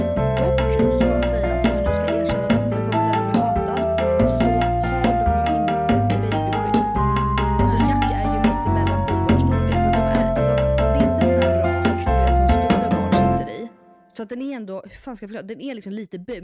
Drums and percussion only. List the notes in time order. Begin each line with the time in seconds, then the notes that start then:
0.16 high conga
0.37 high conga, high timbale
0.58 high conga, high timbale
0.79 high conga, low timbale
1.00 high conga, high timbale
1.22 high conga, high timbale
1.43 high conga
1.64 high conga, high timbale, low timbale
2.07 high conga, high timbale
2.28 high conga, high timbale
2.50 high conga, high timbale, low timbale
2.92 high conga, high timbale
3.13 high conga, high timbale
3.34 high conga, low timbale
3.56 high conga
3.77 high conga, high timbale
3.98 high conga, high timbale
4.19 high conga, low timbale
4.40 high conga, high timbale
4.62 high conga, high timbale
4.83 high conga
5.04 high conga, high timbale, low timbale
5.46 high conga, high timbale
5.68 high conga, high timbale
5.89 high conga, high timbale, low timbale
6.10 low conga
6.32 high conga, high timbale
6.52 high conga, high timbale
6.74 high conga, low timbale
6.95 high conga
7.16 high conga, high timbale
7.38 high conga, high timbale
7.59 high conga, low timbale
7.80 high conga, high timbale
8.02 high conga, high timbale
8.23 high conga
8.44 high conga, high timbale, low timbale
8.87 high conga, high timbale
9.08 high conga, high timbale
9.29 high conga, high timbale, low timbale
9.72 high conga, high timbale
9.93 high conga, high timbale
10.15 high conga, low timbale
10.37 high conga
10.58 high conga, high timbale
10.78 high conga, high timbale
11.00 high conga, low timbale
11.21 high conga, high timbale
11.42 high conga, high timbale
11.64 high conga
11.85 high conga, high timbale, low timbale
12.27 high conga, high timbale
12.49 high conga, high timbale
12.70 low conga, high timbale, low timbale
12.91 low conga, high timbale
13.12 low conga, low timbale